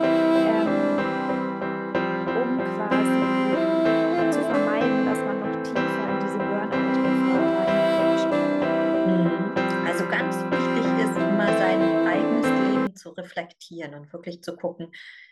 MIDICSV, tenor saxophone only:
0, 0, Header, 1, 2, 480
1, 0, Start_track
1, 0, Key_signature, -1, "major"
1, 0, Tempo, 635593
1, 28, Time_signature, 6, 3, 24, 8
1, 9719, End_track
2, 0, Start_track
2, 0, Title_t, "Tenor saxophone"
2, 0, Program_c, 0, 66
2, 0, Note_on_c, 0, 64, 118
2, 504, Note_on_c, 0, 62, 97
2, 515, Note_off_c, 0, 64, 0
2, 752, Note_on_c, 0, 60, 84
2, 763, Note_off_c, 0, 62, 0
2, 1290, Note_off_c, 0, 60, 0
2, 2197, Note_on_c, 0, 60, 102
2, 2683, Note_on_c, 0, 64, 120
2, 2694, Note_off_c, 0, 60, 0
2, 3122, Note_on_c, 0, 65, 96
2, 3133, Note_off_c, 0, 64, 0
2, 3196, Note_on_c, 0, 64, 88
2, 3207, Note_off_c, 0, 65, 0
2, 3265, Note_on_c, 0, 62, 95
2, 3277, Note_off_c, 0, 64, 0
2, 3346, Note_on_c, 0, 64, 87
2, 3358, Note_off_c, 0, 62, 0
2, 3402, Note_off_c, 0, 64, 0
2, 3424, Note_on_c, 0, 62, 99
2, 3631, Note_off_c, 0, 62, 0
2, 3654, Note_on_c, 0, 60, 79
2, 4152, Note_off_c, 0, 60, 0
2, 5082, Note_on_c, 0, 60, 97
2, 5579, Note_on_c, 0, 64, 127
2, 5591, Note_off_c, 0, 60, 0
2, 6276, Note_off_c, 0, 64, 0
2, 6281, Note_on_c, 0, 62, 98
2, 6527, Note_on_c, 0, 64, 98
2, 6539, Note_off_c, 0, 62, 0
2, 7058, Note_off_c, 0, 64, 0
2, 7963, Note_on_c, 0, 60, 92
2, 8405, Note_off_c, 0, 60, 0
2, 8457, Note_on_c, 0, 64, 105
2, 9169, Note_on_c, 0, 62, 91
2, 9180, Note_off_c, 0, 64, 0
2, 9404, Note_on_c, 0, 60, 100
2, 9415, Note_off_c, 0, 62, 0
2, 9719, Note_off_c, 0, 60, 0
2, 9719, End_track
0, 0, End_of_file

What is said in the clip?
ähm, um quasi zu vermeiden, dass man noch tiefer in diese Burnout-Gefahr reinrutscht? Mhm. Also ganz wichtig ist immer sein eigenes Leben zu reflektieren und wirklich zu gucken,